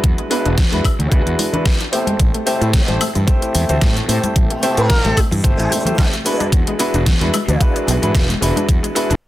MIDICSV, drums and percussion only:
0, 0, Header, 1, 2, 480
1, 0, Start_track
1, 0, Tempo, 540541
1, 34, Time_signature, 4, 2, 24, 8
1, 8129, End_track
2, 0, Start_track
2, 0, Title_t, "Drums"
2, 33, Note_on_c, 9, 36, 117
2, 34, Note_on_c, 9, 42, 84
2, 121, Note_off_c, 9, 36, 0
2, 123, Note_off_c, 9, 42, 0
2, 162, Note_on_c, 9, 42, 35
2, 251, Note_off_c, 9, 42, 0
2, 274, Note_on_c, 9, 46, 102
2, 362, Note_off_c, 9, 46, 0
2, 404, Note_on_c, 9, 42, 36
2, 493, Note_off_c, 9, 42, 0
2, 512, Note_on_c, 9, 36, 120
2, 512, Note_on_c, 9, 38, 112
2, 514, Note_on_c, 9, 42, 86
2, 517, Note_on_c, 9, 64, 80
2, 601, Note_off_c, 9, 36, 0
2, 601, Note_off_c, 9, 38, 0
2, 603, Note_off_c, 9, 42, 0
2, 606, Note_off_c, 9, 64, 0
2, 641, Note_on_c, 9, 63, 93
2, 645, Note_on_c, 9, 42, 34
2, 730, Note_off_c, 9, 63, 0
2, 734, Note_off_c, 9, 42, 0
2, 751, Note_on_c, 9, 36, 60
2, 756, Note_on_c, 9, 46, 105
2, 756, Note_on_c, 9, 76, 63
2, 840, Note_off_c, 9, 36, 0
2, 845, Note_off_c, 9, 46, 0
2, 845, Note_off_c, 9, 76, 0
2, 886, Note_on_c, 9, 42, 35
2, 887, Note_on_c, 9, 64, 67
2, 975, Note_off_c, 9, 42, 0
2, 976, Note_off_c, 9, 64, 0
2, 991, Note_on_c, 9, 36, 117
2, 996, Note_on_c, 9, 42, 80
2, 1080, Note_off_c, 9, 36, 0
2, 1084, Note_off_c, 9, 42, 0
2, 1126, Note_on_c, 9, 42, 36
2, 1215, Note_off_c, 9, 42, 0
2, 1233, Note_on_c, 9, 63, 62
2, 1234, Note_on_c, 9, 46, 112
2, 1321, Note_off_c, 9, 63, 0
2, 1323, Note_off_c, 9, 46, 0
2, 1359, Note_on_c, 9, 64, 78
2, 1364, Note_on_c, 9, 42, 36
2, 1448, Note_off_c, 9, 64, 0
2, 1453, Note_off_c, 9, 42, 0
2, 1470, Note_on_c, 9, 36, 121
2, 1471, Note_on_c, 9, 38, 114
2, 1473, Note_on_c, 9, 46, 62
2, 1559, Note_off_c, 9, 36, 0
2, 1560, Note_off_c, 9, 38, 0
2, 1562, Note_off_c, 9, 46, 0
2, 1603, Note_on_c, 9, 42, 34
2, 1692, Note_off_c, 9, 42, 0
2, 1712, Note_on_c, 9, 46, 99
2, 1801, Note_off_c, 9, 46, 0
2, 1836, Note_on_c, 9, 63, 97
2, 1841, Note_on_c, 9, 42, 37
2, 1925, Note_off_c, 9, 63, 0
2, 1930, Note_off_c, 9, 42, 0
2, 1949, Note_on_c, 9, 36, 111
2, 1951, Note_on_c, 9, 42, 84
2, 1953, Note_on_c, 9, 69, 43
2, 2038, Note_off_c, 9, 36, 0
2, 2040, Note_off_c, 9, 42, 0
2, 2042, Note_off_c, 9, 69, 0
2, 2082, Note_on_c, 9, 42, 37
2, 2170, Note_off_c, 9, 42, 0
2, 2191, Note_on_c, 9, 46, 95
2, 2193, Note_on_c, 9, 69, 71
2, 2279, Note_off_c, 9, 46, 0
2, 2282, Note_off_c, 9, 69, 0
2, 2323, Note_on_c, 9, 42, 36
2, 2325, Note_on_c, 9, 69, 32
2, 2411, Note_off_c, 9, 42, 0
2, 2414, Note_off_c, 9, 69, 0
2, 2428, Note_on_c, 9, 38, 110
2, 2429, Note_on_c, 9, 36, 113
2, 2430, Note_on_c, 9, 42, 84
2, 2432, Note_on_c, 9, 69, 43
2, 2437, Note_on_c, 9, 64, 84
2, 2517, Note_off_c, 9, 38, 0
2, 2518, Note_off_c, 9, 36, 0
2, 2519, Note_off_c, 9, 42, 0
2, 2521, Note_off_c, 9, 69, 0
2, 2525, Note_off_c, 9, 64, 0
2, 2559, Note_on_c, 9, 42, 35
2, 2559, Note_on_c, 9, 63, 90
2, 2648, Note_off_c, 9, 42, 0
2, 2648, Note_off_c, 9, 63, 0
2, 2671, Note_on_c, 9, 46, 102
2, 2671, Note_on_c, 9, 76, 67
2, 2673, Note_on_c, 9, 69, 77
2, 2760, Note_off_c, 9, 46, 0
2, 2760, Note_off_c, 9, 76, 0
2, 2762, Note_off_c, 9, 69, 0
2, 2799, Note_on_c, 9, 64, 74
2, 2800, Note_on_c, 9, 42, 35
2, 2802, Note_on_c, 9, 69, 31
2, 2888, Note_off_c, 9, 64, 0
2, 2889, Note_off_c, 9, 42, 0
2, 2891, Note_off_c, 9, 69, 0
2, 2909, Note_on_c, 9, 36, 114
2, 2912, Note_on_c, 9, 42, 85
2, 2914, Note_on_c, 9, 69, 43
2, 2998, Note_off_c, 9, 36, 0
2, 3000, Note_off_c, 9, 42, 0
2, 3003, Note_off_c, 9, 69, 0
2, 3040, Note_on_c, 9, 42, 38
2, 3042, Note_on_c, 9, 69, 31
2, 3129, Note_off_c, 9, 42, 0
2, 3131, Note_off_c, 9, 69, 0
2, 3149, Note_on_c, 9, 46, 107
2, 3151, Note_on_c, 9, 69, 77
2, 3154, Note_on_c, 9, 63, 57
2, 3238, Note_off_c, 9, 46, 0
2, 3240, Note_off_c, 9, 69, 0
2, 3243, Note_off_c, 9, 63, 0
2, 3276, Note_on_c, 9, 64, 71
2, 3278, Note_on_c, 9, 42, 38
2, 3280, Note_on_c, 9, 69, 33
2, 3365, Note_off_c, 9, 64, 0
2, 3367, Note_off_c, 9, 42, 0
2, 3369, Note_off_c, 9, 69, 0
2, 3387, Note_on_c, 9, 38, 107
2, 3389, Note_on_c, 9, 36, 113
2, 3389, Note_on_c, 9, 42, 82
2, 3391, Note_on_c, 9, 69, 43
2, 3476, Note_off_c, 9, 38, 0
2, 3478, Note_off_c, 9, 36, 0
2, 3478, Note_off_c, 9, 42, 0
2, 3480, Note_off_c, 9, 69, 0
2, 3522, Note_on_c, 9, 42, 37
2, 3524, Note_on_c, 9, 69, 30
2, 3611, Note_off_c, 9, 42, 0
2, 3613, Note_off_c, 9, 69, 0
2, 3632, Note_on_c, 9, 46, 102
2, 3634, Note_on_c, 9, 69, 74
2, 3721, Note_off_c, 9, 46, 0
2, 3723, Note_off_c, 9, 69, 0
2, 3759, Note_on_c, 9, 63, 87
2, 3761, Note_on_c, 9, 42, 36
2, 3764, Note_on_c, 9, 69, 33
2, 3848, Note_off_c, 9, 63, 0
2, 3850, Note_off_c, 9, 42, 0
2, 3852, Note_off_c, 9, 69, 0
2, 3870, Note_on_c, 9, 36, 110
2, 3872, Note_on_c, 9, 42, 91
2, 3874, Note_on_c, 9, 69, 44
2, 3959, Note_off_c, 9, 36, 0
2, 3961, Note_off_c, 9, 42, 0
2, 3963, Note_off_c, 9, 69, 0
2, 4000, Note_on_c, 9, 42, 37
2, 4089, Note_off_c, 9, 42, 0
2, 4109, Note_on_c, 9, 46, 99
2, 4112, Note_on_c, 9, 69, 79
2, 4198, Note_off_c, 9, 46, 0
2, 4200, Note_off_c, 9, 69, 0
2, 4239, Note_on_c, 9, 42, 39
2, 4241, Note_on_c, 9, 69, 34
2, 4328, Note_off_c, 9, 42, 0
2, 4330, Note_off_c, 9, 69, 0
2, 4348, Note_on_c, 9, 38, 107
2, 4350, Note_on_c, 9, 36, 113
2, 4350, Note_on_c, 9, 42, 86
2, 4351, Note_on_c, 9, 64, 83
2, 4353, Note_on_c, 9, 69, 44
2, 4437, Note_off_c, 9, 38, 0
2, 4439, Note_off_c, 9, 36, 0
2, 4439, Note_off_c, 9, 42, 0
2, 4440, Note_off_c, 9, 64, 0
2, 4441, Note_off_c, 9, 69, 0
2, 4476, Note_on_c, 9, 63, 83
2, 4481, Note_on_c, 9, 42, 38
2, 4565, Note_off_c, 9, 63, 0
2, 4570, Note_off_c, 9, 42, 0
2, 4591, Note_on_c, 9, 36, 57
2, 4594, Note_on_c, 9, 46, 101
2, 4594, Note_on_c, 9, 76, 66
2, 4596, Note_on_c, 9, 69, 81
2, 4680, Note_off_c, 9, 36, 0
2, 4683, Note_off_c, 9, 46, 0
2, 4683, Note_off_c, 9, 76, 0
2, 4685, Note_off_c, 9, 69, 0
2, 4718, Note_on_c, 9, 64, 76
2, 4727, Note_on_c, 9, 42, 36
2, 4730, Note_on_c, 9, 69, 31
2, 4807, Note_off_c, 9, 64, 0
2, 4816, Note_off_c, 9, 42, 0
2, 4818, Note_off_c, 9, 69, 0
2, 4832, Note_on_c, 9, 36, 112
2, 4836, Note_on_c, 9, 42, 89
2, 4839, Note_on_c, 9, 69, 44
2, 4920, Note_off_c, 9, 36, 0
2, 4925, Note_off_c, 9, 42, 0
2, 4927, Note_off_c, 9, 69, 0
2, 4969, Note_on_c, 9, 42, 37
2, 4971, Note_on_c, 9, 69, 31
2, 5058, Note_off_c, 9, 42, 0
2, 5060, Note_off_c, 9, 69, 0
2, 5067, Note_on_c, 9, 63, 57
2, 5080, Note_on_c, 9, 46, 98
2, 5082, Note_on_c, 9, 69, 82
2, 5155, Note_off_c, 9, 63, 0
2, 5169, Note_off_c, 9, 46, 0
2, 5171, Note_off_c, 9, 69, 0
2, 5195, Note_on_c, 9, 64, 80
2, 5209, Note_on_c, 9, 42, 37
2, 5211, Note_on_c, 9, 69, 34
2, 5284, Note_off_c, 9, 64, 0
2, 5298, Note_off_c, 9, 42, 0
2, 5300, Note_off_c, 9, 69, 0
2, 5312, Note_on_c, 9, 36, 112
2, 5316, Note_on_c, 9, 38, 110
2, 5318, Note_on_c, 9, 46, 58
2, 5321, Note_on_c, 9, 69, 44
2, 5401, Note_off_c, 9, 36, 0
2, 5405, Note_off_c, 9, 38, 0
2, 5407, Note_off_c, 9, 46, 0
2, 5409, Note_off_c, 9, 69, 0
2, 5447, Note_on_c, 9, 42, 36
2, 5449, Note_on_c, 9, 69, 31
2, 5535, Note_off_c, 9, 42, 0
2, 5538, Note_off_c, 9, 69, 0
2, 5556, Note_on_c, 9, 46, 95
2, 5559, Note_on_c, 9, 69, 76
2, 5645, Note_off_c, 9, 46, 0
2, 5647, Note_off_c, 9, 69, 0
2, 5686, Note_on_c, 9, 42, 37
2, 5687, Note_on_c, 9, 63, 76
2, 5688, Note_on_c, 9, 69, 35
2, 5775, Note_off_c, 9, 42, 0
2, 5776, Note_off_c, 9, 63, 0
2, 5777, Note_off_c, 9, 69, 0
2, 5793, Note_on_c, 9, 36, 107
2, 5797, Note_on_c, 9, 42, 93
2, 5799, Note_on_c, 9, 69, 46
2, 5881, Note_off_c, 9, 36, 0
2, 5885, Note_off_c, 9, 42, 0
2, 5888, Note_off_c, 9, 69, 0
2, 5924, Note_on_c, 9, 42, 40
2, 6013, Note_off_c, 9, 42, 0
2, 6034, Note_on_c, 9, 46, 94
2, 6036, Note_on_c, 9, 69, 80
2, 6122, Note_off_c, 9, 46, 0
2, 6125, Note_off_c, 9, 69, 0
2, 6163, Note_on_c, 9, 42, 39
2, 6166, Note_on_c, 9, 69, 35
2, 6252, Note_off_c, 9, 42, 0
2, 6254, Note_off_c, 9, 69, 0
2, 6273, Note_on_c, 9, 36, 106
2, 6273, Note_on_c, 9, 38, 109
2, 6274, Note_on_c, 9, 64, 92
2, 6275, Note_on_c, 9, 42, 88
2, 6277, Note_on_c, 9, 69, 46
2, 6362, Note_off_c, 9, 36, 0
2, 6362, Note_off_c, 9, 38, 0
2, 6362, Note_off_c, 9, 64, 0
2, 6364, Note_off_c, 9, 42, 0
2, 6366, Note_off_c, 9, 69, 0
2, 6403, Note_on_c, 9, 63, 84
2, 6405, Note_on_c, 9, 42, 40
2, 6492, Note_off_c, 9, 63, 0
2, 6494, Note_off_c, 9, 42, 0
2, 6515, Note_on_c, 9, 46, 99
2, 6515, Note_on_c, 9, 76, 66
2, 6517, Note_on_c, 9, 69, 84
2, 6604, Note_off_c, 9, 46, 0
2, 6604, Note_off_c, 9, 76, 0
2, 6606, Note_off_c, 9, 69, 0
2, 6646, Note_on_c, 9, 64, 71
2, 6647, Note_on_c, 9, 42, 38
2, 6649, Note_on_c, 9, 69, 34
2, 6734, Note_off_c, 9, 64, 0
2, 6736, Note_off_c, 9, 42, 0
2, 6738, Note_off_c, 9, 69, 0
2, 6754, Note_on_c, 9, 36, 113
2, 6757, Note_on_c, 9, 42, 95
2, 6759, Note_on_c, 9, 69, 46
2, 6843, Note_off_c, 9, 36, 0
2, 6846, Note_off_c, 9, 42, 0
2, 6848, Note_off_c, 9, 69, 0
2, 6890, Note_on_c, 9, 42, 40
2, 6892, Note_on_c, 9, 69, 31
2, 6978, Note_off_c, 9, 42, 0
2, 6981, Note_off_c, 9, 69, 0
2, 6991, Note_on_c, 9, 63, 66
2, 7000, Note_on_c, 9, 46, 99
2, 7002, Note_on_c, 9, 69, 84
2, 7080, Note_off_c, 9, 63, 0
2, 7089, Note_off_c, 9, 46, 0
2, 7091, Note_off_c, 9, 69, 0
2, 7125, Note_on_c, 9, 64, 78
2, 7130, Note_on_c, 9, 42, 39
2, 7132, Note_on_c, 9, 69, 34
2, 7213, Note_off_c, 9, 64, 0
2, 7218, Note_off_c, 9, 42, 0
2, 7221, Note_off_c, 9, 69, 0
2, 7234, Note_on_c, 9, 36, 113
2, 7238, Note_on_c, 9, 38, 114
2, 7240, Note_on_c, 9, 42, 90
2, 7243, Note_on_c, 9, 69, 46
2, 7323, Note_off_c, 9, 36, 0
2, 7327, Note_off_c, 9, 38, 0
2, 7329, Note_off_c, 9, 42, 0
2, 7331, Note_off_c, 9, 69, 0
2, 7371, Note_on_c, 9, 42, 40
2, 7373, Note_on_c, 9, 69, 31
2, 7460, Note_off_c, 9, 42, 0
2, 7462, Note_off_c, 9, 69, 0
2, 7481, Note_on_c, 9, 46, 95
2, 7483, Note_on_c, 9, 69, 77
2, 7570, Note_off_c, 9, 46, 0
2, 7572, Note_off_c, 9, 69, 0
2, 7603, Note_on_c, 9, 63, 84
2, 7611, Note_on_c, 9, 42, 39
2, 7613, Note_on_c, 9, 69, 35
2, 7692, Note_off_c, 9, 63, 0
2, 7700, Note_off_c, 9, 42, 0
2, 7702, Note_off_c, 9, 69, 0
2, 7713, Note_on_c, 9, 36, 110
2, 7718, Note_on_c, 9, 42, 94
2, 7720, Note_on_c, 9, 69, 44
2, 7802, Note_off_c, 9, 36, 0
2, 7806, Note_off_c, 9, 42, 0
2, 7809, Note_off_c, 9, 69, 0
2, 7850, Note_on_c, 9, 42, 41
2, 7852, Note_on_c, 9, 69, 30
2, 7939, Note_off_c, 9, 42, 0
2, 7941, Note_off_c, 9, 69, 0
2, 7956, Note_on_c, 9, 46, 99
2, 7959, Note_on_c, 9, 69, 81
2, 8045, Note_off_c, 9, 46, 0
2, 8047, Note_off_c, 9, 69, 0
2, 8086, Note_on_c, 9, 42, 40
2, 8089, Note_on_c, 9, 69, 33
2, 8129, Note_off_c, 9, 42, 0
2, 8129, Note_off_c, 9, 69, 0
2, 8129, End_track
0, 0, End_of_file